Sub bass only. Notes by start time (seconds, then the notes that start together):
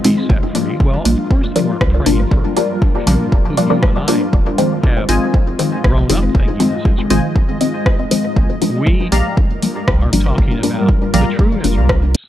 0.30 G1
1.05 A#1
1.81 C2
2.06 G1
2.31 G1
3.07 A#1
3.32 F1
4.33 F1
5.09 G#1
5.84 A#1
6.10 F1
6.35 F1
7.10 G#1
8.36 G1
9.12 A#1
9.88 C2
10.13 G1
10.38 G1
11.14 A#1
11.64 F1
11.77 C2